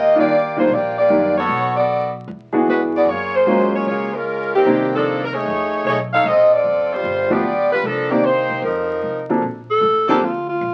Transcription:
Already playing: upright bass D#2, saxophone section A#3 F4 G4 D#5
0.15 upright piano D#3 G3 A#3 D4 F4
0.19 saxophone section A#3 F4 G4 D5
0.56 upright piano D#3 G3 A#3 D4 F4, saxophone section A3 D4 F4 C5
0.69 upright bass A#1
0.73 saxophone section A#3 F4 G4 D5
0.99 saxophone section A#3 F4 G4 D5
1.09 upright bass F#2, upright piano D#3 G3 A#3 D4 G4
1.38 saxophone section B3 F#4 A4 C#5
1.48 upright bass B1
1.77 saxophone section B3 F#4 A4 D5
2.28 upright bass E2
2.53 upright piano E3 B3 D4 F#4 G#4
2.67 upright bass G2, saxophone section G#3 D4 F#4 B4
2.95 saxophone section B3 F#4 G#4 D5
3.06 upright bass F#2, saxophone section A#3 F4 G#4 C#5
3.35 saxophone section A#3 F4 G#4 C5
3.46 upright piano F#3 G#3 A#3 C#4 F4
3.75 saxophone section A#3 F4 G#4 C#5
3.86 upright bass C#2, saxophone section A#3 F4 G#4 C#5
4.14 saxophone section G#3 C#4 F4 A#4
4.55 saxophone section D#3 A#3 C4 G4
4.65 upright bass C2, upright piano D#3 A#3 C4 D4 G4
4.94 saxophone section F3 A#3 D4 A4
5.24 saxophone section A#4
5.34 saxophone section A3 D#4 G#4 C#5
5.45 upright bass F2
5.85 upright bass B1, saxophone section A3 D#4 G#4 C#5
6.13 saxophone section D#4 A4 C#5 F5
6.24 upright bass A#1, saxophone section C4 F4 A4 D#5
6.53 saxophone section C4 F4 A4 D5
6.64 upright bass F#1
6.93 saxophone section G3 D4 F4 C5
7.04 upright bass G1
7.30 upright piano F3 A3 B3 D4 G4, saxophone section B3 F4 G4 D5
7.43 upright bass C#2
7.72 saxophone section G3 D4 F4 B4
7.83 upright bass C2, saxophone section F3 A#3 D4 A4
8.10 upright piano D#3 A#3 C4 D4 G4, saxophone section A#3 D#4 G4 D5
8.25 saxophone section A#3 D#4 G4 C5
8.50 upright bass C3
8.62 upright bass F2, saxophone section F3 C4 D#4 A#4
9.02 upright bass C2
9.29 upright piano F3 A#3 C4 D4 A4
9.42 upright bass A#1
9.70 alto saxophone A4
9.81 upright bass A1
10.08 saxophone section D3 A#3 C4 A4, upright piano F3 A#3 C4 D4 A4, alto saxophone G4
10.21 upright bass D2, alto saxophone F4
10.49 alto saxophone F4
10.61 upright bass A#1

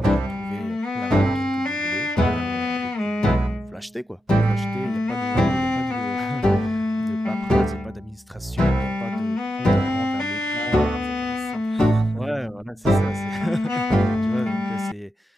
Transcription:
0.03 double bass C2, nylon-string guitar C3 E3 G3 D4 E4, cello G3, bandoneon C4 D4 E4
0.58 cello A3
0.85 cello B3
1.10 double bass G1, nylon-string guitar C3 E3 G3 D4 E4, bandoneon C4 D4 E4, cello C4
1.66 cello D4
2.17 double bass E2, nylon-string guitar B2 E3 G#3 B3 E4, bandoneon G#3 B3 E4, cello B3
2.98 cello G#3
3.23 double bass B1, nylon-string guitar B2 E3 G#3 B3 E4, bandoneon G#3 B3 E4
4.29 double bass A1, nylon-string guitar E3 G3 C4 E4, cello G3, bandoneon A3 C4 G4
4.83 cello A3
5.10 cello B3
5.35 double bass E1, nylon-string guitar E3 G3 C4 E4, bandoneon A3 C4 G4, cello C4
5.90 cello B3
6.42 double bass G1, nylon-string guitar D3 G3 B3 G4, bandoneon A3 B3 G4, cello A3
7.25 cello G3
7.50 double bass D2, nylon-string guitar D3 G3 B3 G4, bandoneon A3 B3 G4
8.32 double bass A#1
8.58 double bass C2, nylon-string guitar C3 E3 G3 B3 E4, cello G3, bandoneon B3 C4 E4
9.12 cello A3
9.38 cello B3
9.65 double bass G1, nylon-string guitar C3 E3 G3 B3 E4, bandoneon B3 C4 E4, cello C4
10.20 cello D4
10.72 double bass D2, nylon-string guitar D3 A3 D4 F#4, bandoneon A3 D4 F#4, cello B3
11.53 cello A3
11.79 double bass A1, nylon-string guitar D3 A3 D4 F#4, bandoneon A3 D4 F#4
12.86 double bass G1, nylon-string guitar G3 C4 E4, cello G3, bandoneon C4 E4 G4
13.41 cello A3
13.67 cello B3
13.91 double bass G1, nylon-string guitar G3 B3 F4, cello A3, bandoneon B3 F4 G4
14.46 cello G3

